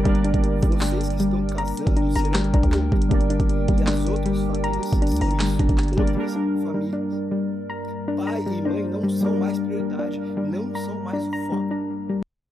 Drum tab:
HH |x-x-x-x-x---x-x-x-x-x-x-x-----x-|x-x-x-x-x---o-x-x-x-x-x-x-----x-|x-x-x-x-x---x-x-x-x-x-x-x-----x-|x-x-x-x-xxxxo-x-x-x-x-x-xxxx--x-|
CP |----------------x---------------|----------------x-------x-------|----------------x---------------|----------------x-------x-------|
SD |----------------o---------------|----------------o-------o-------|----------------o---------------|----------------o-------o-------|
BD |o-----o-----o-------------------|------o-------------o-o-----o---|o-----o-----o-------------------|------o-------------o-o-----o---|

HH |--------------------------------|--------------------------------|--------------------------------|--------------------------------|
CP |--------------------------------|--------------------------------|--------------------------------|--------------------------------|
SD |--------------------------------|--------------------------------|--------------------------------|--------------------------------|
BD |--------------------------------|--------------------------------|--------------------------------|--------------------------------|